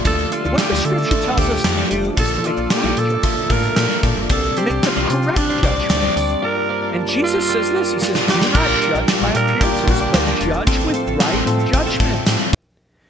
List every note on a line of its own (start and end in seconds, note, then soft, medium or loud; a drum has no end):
0.00 2.14 F4 medium
0.04 0.25 D2 loud
0.04 0.81 D3 medium
0.04 4.26 F3 medium
0.04 0.24 A3 medium
0.04 0.24 D4 medium
0.04 4.26 D4 medium
0.04 0.18 F4 medium
0.04 0.25 F4 medium
0.04 0.18 A4 medium
0.04 0.34 A4 loud
0.04 0.25 D5 medium
0.04 0.17 D5 medium
0.04 kick loud
0.04 closed hi-hat medium
0.04 shaker medium
0.18 shaker soft
0.31 0.51 A3 medium
0.31 0.51 D4 medium
0.31 0.42 F4 medium
0.31 0.51 F4 medium
0.31 0.60 F4 medium
0.31 0.52 G4 medium
0.31 0.42 A4 medium
0.31 0.43 D5 medium
0.31 closed hi-hat medium
0.31 shaker medium
0.45 0.55 D2 loud
0.45 0.56 F4 medium
0.45 0.56 A4 medium
0.45 0.55 D5 medium
0.45 shaker medium
0.58 0.78 A3 medium
0.58 0.78 D4 medium
0.58 0.78 F4 medium
0.58 0.87 G4 medium
0.58 0.78 D5 medium
0.58 muted clean electric guitar stroke soft
0.58 snare loud
0.58 closed hi-hat medium
0.58 shaker medium
0.71 0.82 D2 medium
0.71 0.83 F4 medium
0.71 0.84 A4 medium
0.71 0.85 D5 medium
0.71 shaker soft
0.85 1.05 D3 loud
0.85 1.04 A3 medium
0.85 1.05 D4 medium
0.85 1.05 F4 medium
0.85 1.40 A4 medium
0.85 1.05 D5 medium
0.85 muted clean electric guitar stroke soft
0.85 closed hi-hat medium
0.85 shaker soft
0.98 muted clean electric guitar stroke soft
0.98 shaker medium
1.11 1.30 A3 medium
1.11 1.31 D4 medium
1.11 1.31 F4 medium
1.11 1.31 D5 medium
1.11 muted clean electric guitar stroke soft
1.11 kick loud
1.11 closed hi-hat medium
1.11 shaker medium
1.25 1.36 F4 soft
1.25 1.35 A4 soft
1.25 1.35 D5 medium
1.25 shaker soft
1.37 1.58 D2 medium
1.37 1.57 A3 medium
1.37 1.57 D4 medium
1.37 1.51 F4 medium
1.37 1.57 F4 medium
1.37 1.92 G4 medium
1.37 1.51 A4 medium
1.37 1.58 C5 medium
1.37 1.50 D5 medium
1.37 kick medium
1.37 closed hi-hat medium
1.51 muted clean electric guitar stroke soft
1.51 shaker soft
1.64 1.84 F2 medium
1.64 1.84 A3 medium
1.64 1.84 D4 medium
1.64 1.84 F4 medium
1.64 1.84 D5 medium
1.64 muted clean electric guitar stroke soft
1.64 snare loud
1.64 closed hi-hat loud
1.64 shaker medium
1.77 1.90 F4 medium
1.77 1.90 A4 medium
1.77 1.91 D5 medium
1.77 shaker medium
1.90 2.11 F1 medium
1.90 2.10 A3 medium
1.90 2.10 D4 medium
1.90 2.10 F4 medium
1.90 2.11 A4 medium
1.90 muted clean electric guitar stroke soft
1.90 closed hi-hat medium
1.90 shaker soft
2.04 muted clean electric guitar stroke soft
2.04 shaker soft
2.16 2.38 A#1 loud
2.16 2.93 A#2 medium
2.16 2.36 A#3 medium
2.16 4.28 A#3 medium
2.16 2.36 F4 medium
2.16 2.30 F4 medium
2.16 2.37 A4 medium
2.16 2.30 A4 medium
2.16 2.48 A4 medium
2.16 2.37 D5 medium
2.16 2.29 D5 medium
2.16 kick loud
2.16 closed hi-hat medium
2.16 shaker medium
2.30 muted clean electric guitar stroke soft
2.30 shaker soft
2.43 2.63 A#3 medium
2.43 2.63 F4 medium
2.43 2.54 F4 medium
2.43 2.74 F4 medium
2.43 2.63 A4 medium
2.43 2.54 A4 medium
2.43 2.64 D5 medium
2.43 2.55 D5 medium
2.43 closed hi-hat medium
2.43 shaker medium
2.56 2.68 A#1 medium
2.56 2.68 F4 medium
2.56 2.68 A4 medium
2.56 2.67 D5 medium
2.56 shaker medium
2.70 2.90 A#3 medium
2.70 2.90 F4 medium
2.70 3.01 G4 medium
2.70 2.90 A4 medium
2.70 2.90 D5 medium
2.70 muted clean electric guitar stroke soft
2.70 snare loud
2.70 closed hi-hat medium
2.70 shaker medium
2.83 2.94 A#1 medium
2.83 2.96 F4 medium
2.83 2.96 A4 medium
2.83 2.97 D5 medium
2.83 shaker medium
2.97 3.17 A#2 loud
2.97 3.16 A#3 medium
2.97 3.17 F4 medium
2.97 3.17 A4 medium
2.97 3.53 A4 loud
2.97 3.17 D5 medium
2.97 closed hi-hat medium
2.97 shaker soft
3.09 muted clean electric guitar stroke soft
3.09 shaker soft
3.23 3.43 A#3 medium
3.23 3.43 F4 medium
3.23 3.43 A4 medium
3.23 3.43 E5 loud
3.23 muted clean electric guitar stroke soft
3.23 kick loud
3.23 closed hi-hat medium
3.23 shaker medium
3.36 muted clean electric guitar stroke soft
3.36 shaker soft
3.50 3.70 A2 medium
3.50 3.70 A#3 medium
3.50 3.63 F4 medium
3.50 3.70 F4 medium
3.50 3.63 A4 medium
3.50 3.70 A4 medium
3.50 4.04 A#4 loud
3.50 3.70 D5 medium
3.50 3.62 D5 medium
3.50 kick medium
3.50 closed hi-hat medium
3.63 muted clean electric guitar stroke soft
3.63 shaker soft
3.76 3.87 A#2 loud
3.76 3.96 A#3 medium
3.76 3.96 F4 medium
3.76 3.96 A4 medium
3.76 3.96 F5 medium
3.76 muted clean electric guitar stroke soft
3.76 snare loud
3.76 closed hi-hat loud
3.76 shaker medium
3.90 4.01 F4 medium
3.90 4.01 A4 medium
3.90 4.00 D5 medium
3.90 shaker soft
4.03 4.14 A#2 medium
4.03 4.23 A#3 medium
4.03 4.16 F4 medium
4.03 4.23 F4 medium
4.03 4.17 A4 medium
4.03 4.23 A4 medium
4.03 4.23 D5 medium
4.03 4.16 D5 loud
4.03 kick medium
4.03 closed hi-hat medium
4.03 shaker soft
4.16 4.27 G1 medium
4.16 muted clean electric guitar stroke soft
4.16 shaker soft
4.30 4.50 C2 loud
4.30 5.06 C3 medium
4.30 8.51 G3 medium
4.30 4.49 C4 medium
4.30 6.40 C4 medium
4.30 4.49 D4 medium
4.30 8.51 D4 medium
4.30 4.43 G4 medium
4.30 4.50 G4 medium
4.30 4.60 A4 medium
4.30 4.43 C5 medium
4.30 4.50 D5 loud
4.30 4.42 D5 medium
4.30 kick loud
4.30 closed hi-hat medium
4.30 shaker medium
4.43 muted clean electric guitar stroke soft
4.43 shaker soft
4.56 4.76 C4 medium
4.56 4.76 D4 medium
4.56 4.67 G4 medium
4.56 4.76 G4 medium
4.56 4.87 G4 medium
4.56 4.67 C5 medium
4.56 4.77 D5 medium
4.56 4.68 D5 medium
4.56 closed hi-hat medium
4.56 shaker medium
4.70 4.80 C2 loud
4.70 4.81 G4 medium
4.70 4.80 C5 medium
4.70 4.80 D5 medium
4.70 shaker medium
4.83 5.03 C4 medium
4.83 5.03 D4 medium
4.83 5.40 F4 medium
4.83 5.03 G4 medium
4.83 5.03 D5 medium
4.83 muted clean electric guitar stroke soft
4.83 snare loud
4.83 closed hi-hat medium
4.83 shaker medium
4.96 5.07 C2 medium
4.96 5.09 G4 medium
4.96 5.09 C5 medium
4.96 5.09 D5 medium
4.96 shaker soft
5.09 5.30 C3 medium
5.09 5.29 C4 medium
5.09 5.29 D4 medium
5.09 5.29 G4 medium
5.09 5.30 D5 medium
5.09 muted clean electric guitar stroke soft
5.09 closed hi-hat medium
5.09 shaker soft
5.22 muted clean electric guitar stroke soft
5.22 shaker soft
5.36 5.56 C4 medium
5.36 5.56 D4 medium
5.36 5.66 D4 medium
5.36 5.56 G4 medium
5.36 5.56 D5 loud
5.36 muted clean electric guitar stroke soft
5.36 kick loud
5.36 closed hi-hat medium
5.36 shaker medium
5.49 5.60 G4 soft
5.49 5.60 C5 medium
5.49 5.60 D5 medium
5.49 shaker soft
5.63 5.83 C2 medium
5.63 5.82 C4 medium
5.63 5.82 D4 medium
5.63 5.76 G4 medium
5.63 5.82 G4 medium
5.63 5.76 C5 medium
5.63 5.83 D5 medium
5.63 6.43 D5 loud
5.63 5.75 D5 loud
5.63 kick medium
5.63 closed hi-hat medium
5.76 muted clean electric guitar stroke medium
5.76 shaker soft
5.89 6.10 D2 medium
5.89 6.09 C4 medium
5.89 6.09 D4 medium
5.89 6.09 G4 medium
5.89 6.09 D5 medium
5.89 muted clean electric guitar stroke soft
5.89 snare loud
5.89 closed hi-hat loud
5.89 shaker medium
6.03 6.15 G4 medium
6.03 6.15 C5 medium
6.03 6.16 D5 medium
6.03 shaker soft
6.16 6.36 D2 medium
6.16 6.35 C4 medium
6.16 6.35 D4 medium
6.16 6.36 G4 medium
6.16 6.36 D5 medium
6.16 muted clean electric guitar stroke soft
6.16 closed hi-hat medium
6.16 shaker soft
6.29 muted clean electric guitar stroke soft
6.29 shaker soft
6.42 7.18 G2 medium
6.42 6.62 A#3 medium
6.42 8.52 F4 medium
6.42 6.62 F4 medium
6.42 6.55 F4 medium
6.42 6.62 G4 medium
6.42 8.52 A#4 medium
6.42 6.56 A#4 medium
6.42 6.93 A#4 medium
6.42 6.62 D5 medium
6.42 6.55 D5 medium
6.42 8.52 A5 medium
6.56 muted clean electric guitar stroke soft
6.69 6.88 A#3 medium
6.69 6.88 F4 medium
6.69 6.79 F4 medium
6.69 6.89 G4 medium
6.69 6.80 A#4 medium
6.69 6.89 C5 medium
6.69 6.80 D5 medium
6.82 6.93 F4 medium
6.82 6.93 A#4 medium
6.82 6.92 D5 medium
6.95 7.15 A#3 medium
6.95 7.15 F4 medium
6.95 7.15 G4 medium
6.95 7.15 D5 medium
6.95 muted clean electric guitar stroke soft
7.09 7.21 F4 medium
7.09 7.21 A#4 medium
7.09 7.22 D5 medium
7.22 7.41 A#3 medium
7.22 7.42 F4 medium
7.22 7.99 F4 loud
7.22 7.42 G4 medium
7.22 7.42 D5 medium
7.22 muted clean electric guitar stroke soft
7.35 muted clean electric guitar stroke soft
7.48 7.68 A#3 medium
7.48 7.68 F4 medium
7.48 7.68 G4 medium
7.48 7.69 D5 loud
7.48 muted clean electric guitar stroke soft
7.62 muted clean electric guitar stroke soft
7.75 7.94 A#3 medium
7.75 7.94 F4 medium
7.75 7.95 G4 medium
7.75 7.95 D5 medium
7.89 muted clean electric guitar stroke soft
8.01 8.21 A#3 medium
8.01 8.21 F4 medium
8.01 8.21 G4 medium
8.01 8.21 D5 medium
8.01 muted clean electric guitar stroke soft
8.01 snare medium
8.15 8.26 F4 soft
8.15 8.26 A#4 medium
8.15 8.25 D5 medium
8.15 snare medium
8.27 8.47 A#3 medium
8.27 8.47 F4 medium
8.27 8.41 F4 medium
8.27 8.48 G4 medium
8.27 8.54 G4 medium
8.27 8.42 A#4 medium
8.27 8.48 D5 medium
8.27 8.41 D5 loud
8.27 snare medium
8.41 muted clean electric guitar stroke soft
8.41 snare medium
8.54 8.75 A#1 loud
8.54 9.30 A#2 medium
8.54 10.65 G3 medium
8.54 8.74 A#3 loud
8.54 10.66 A#3 medium
8.54 8.74 D4 medium
8.54 10.65 D4 medium
8.54 8.74 F4 medium
8.54 8.74 G4 medium
8.54 8.68 G4 medium
8.54 9.05 A#4 loud
8.54 8.68 A#4 loud
8.54 8.74 D5 loud
8.54 8.67 D5 loud
8.54 kick loud
8.54 crash loud
8.54 shaker medium
8.69 muted clean electric guitar stroke soft
8.69 shaker medium
8.81 9.00 A#3 medium
8.81 9.01 D4 medium
8.81 9.01 F4 medium
8.81 8.92 G4 medium
8.81 9.01 G4 medium
8.81 8.92 A#4 medium
8.81 9.01 D5 medium
8.81 8.93 D5 medium
8.81 closed hi-hat medium
8.81 shaker medium
8.95 9.05 A#1 loud
8.95 9.06 G4 medium
8.95 9.05 A#4 medium
8.95 9.05 D5 medium
8.95 shaker medium
9.07 9.27 A#3 medium
9.07 9.27 D4 medium
9.07 9.27 F4 medium
9.07 9.27 G4 medium
9.07 9.27 D5 medium
9.07 snare loud
9.07 closed hi-hat medium
9.07 tambourine medium
9.07 shaker medium
9.21 9.31 A#1 loud
9.21 muted clean electric guitar stroke soft
9.21 shaker medium
9.33 9.55 A#2 loud
9.33 9.53 A#3 medium
9.33 9.53 D4 medium
9.33 9.53 F4 medium
9.33 9.54 G4 medium
9.33 9.47 G4 medium
9.33 9.48 A#4 medium
9.33 9.65 A#4 loud
9.33 9.54 D5 medium
9.33 9.47 D5 medium
9.33 closed hi-hat medium
9.33 shaker soft
9.47 muted clean electric guitar stroke soft
9.47 shaker medium
9.60 9.80 A#3 medium
9.60 9.80 D4 medium
9.60 9.80 F4 medium
9.60 9.80 G4 medium
9.60 9.74 G4 medium
9.60 9.89 G4 loud
9.60 9.80 A#4 loud
9.60 9.74 A#4 medium
9.60 9.73 D5 medium
9.60 kick loud
9.60 closed hi-hat medium
9.60 shaker medium
9.74 muted clean electric guitar stroke soft
9.74 shaker medium
9.86 10.08 A#1 medium
9.86 10.06 A#3 medium
9.86 10.06 D4 medium
9.86 10.07 F4 medium
9.86 10.07 G4 medium
9.86 10.38 G4 medium
9.86 10.07 D5 medium
9.86 muted clean electric guitar stroke soft
9.86 kick loud
9.86 closed hi-hat medium
9.86 shaker medium
10.01 10.12 G4 soft
10.01 10.11 A#4 medium
10.01 10.11 D5 medium
10.01 shaker soft
10.13 10.34 D2 medium
10.13 10.33 A#3 medium
10.13 10.33 D4 medium
10.13 10.33 F4 medium
10.13 10.33 G4 medium
10.13 10.34 D5 medium
10.13 snare loud
10.13 closed hi-hat loud
10.13 tambourine medium
10.13 shaker medium
10.27 10.40 G4 medium
10.27 10.41 A#4 medium
10.27 10.40 D5 medium
10.27 shaker medium
10.40 10.61 E1 loud
10.40 10.60 A#3 medium
10.40 10.60 D4 medium
10.40 10.60 F4 medium
10.40 10.60 G4 medium
10.40 10.51 G4 medium
10.40 10.51 A#4 medium
10.40 10.60 D5 medium
10.40 10.52 D5 medium
10.40 closed hi-hat medium
10.40 shaker medium
10.54 muted clean electric guitar stroke soft
10.54 shaker soft
10.67 10.87 A1 loud
10.67 11.43 A2 medium
10.67 12.51 F3 medium
10.67 12.51 A3 medium
10.67 10.86 C4 loud
10.67 10.80 C4 loud
10.67 12.51 C4 medium
10.67 10.87 F4 loud
10.67 10.81 F4 loud
10.67 10.87 A4 loud
10.67 10.81 A4 loud
10.67 kick loud
10.67 closed hi-hat loud
10.67 shaker medium
10.81 shaker medium
10.93 11.13 C4 medium
10.93 11.04 C4 medium
10.93 11.13 F4 medium
10.93 11.04 F4 medium
10.93 11.05 A4 medium
10.93 11.13 C5 loud
10.93 closed hi-hat medium
10.93 shaker medium
11.07 11.17 A1 medium
11.07 11.18 C4 medium
11.07 11.18 F4 medium
11.07 11.17 A4 medium
11.07 shaker medium
11.20 11.39 C4 medium
11.20 11.40 F4 medium
11.20 11.40 A4 loud
11.20 muted clean electric guitar stroke soft
11.20 snare loud
11.20 closed hi-hat loud
11.20 tambourine medium
11.20 shaker medium
11.33 11.44 A1 loud
11.33 muted clean electric guitar stroke soft
11.33 shaker medium
11.46 11.67 A2 loud
11.46 11.66 C4 medium
11.46 11.59 C4 medium
11.46 11.66 F4 medium
11.46 11.59 F4 medium
11.46 11.67 A4 loud
11.46 11.58 A4 medium
11.46 closed hi-hat medium
11.46 shaker soft
11.59 11.71 C4 medium
11.59 11.70 F4 medium
11.59 11.70 A4 medium
11.59 shaker medium
11.73 11.86 C5 medium
11.73 11.86 F5 medium
11.73 muted clean electric guitar stroke soft
11.73 kick loud
11.73 closed hi-hat medium
11.73 shaker medium
11.86 11.98 C4 medium
11.86 11.99 F4 medium
11.86 11.99 A4 medium
11.86 12.00 D5 medium
11.86 11.99 G5 medium
11.86 shaker medium
12.00 12.20 A2 loud
12.00 12.10 C4 medium
12.00 12.10 F4 medium
12.00 12.11 A4 medium
12.00 12.13 E5 medium
12.00 12.12 A5 medium
12.00 kick loud
12.00 closed hi-hat medium
12.00 shaker medium
12.13 12.39 D5 medium
12.13 12.38 G5 medium
12.13 muted clean electric guitar stroke soft
12.13 shaker soft
12.26 12.37 A2 medium
12.26 muted clean electric guitar stroke soft
12.26 snare loud
12.26 closed hi-hat loud
12.26 tambourine medium
12.26 shaker medium
12.40 12.55 C5 medium
12.40 12.55 F5 medium
12.40 muted clean electric guitar stroke soft
12.40 shaker medium